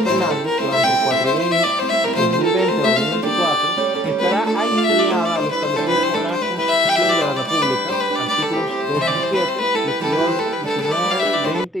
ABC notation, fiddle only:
X:1
M:4/4
L:1/16
Q:"Swing" 1/4=226
K:Aphr
V:1 name="Fiddle"
c2 c2 A2 B2 c2 e2 g4 | e2 c2 c2 e2 d2 c2 e2 B2 | c2 c3/2 B/2 A2 B2 c2 e2 f2 c2 | d12 z2 =B2 |
[K:Ddor] A2 A2 d3 f e2 d2 c2 d2 | c2 B2 c2 A2 B2 c2 A2 c2 | B2 B2 e3 g e2 d2 c2 d2 | d2 B4 c2 B2 d2 d2 A2 |
G2 G2 c3 e d2 c2 B2 c2 | B2 A2 B2 A2 B2 c2 A2 B2 | A2 A2 d3 f e2 d2 c3/2 A/2 B2 |]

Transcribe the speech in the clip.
Fernández durante el cuatrienio 2020-2024 estará alineada a lo establecido por la Constitución de la República, artículos 217, 18, 19, 20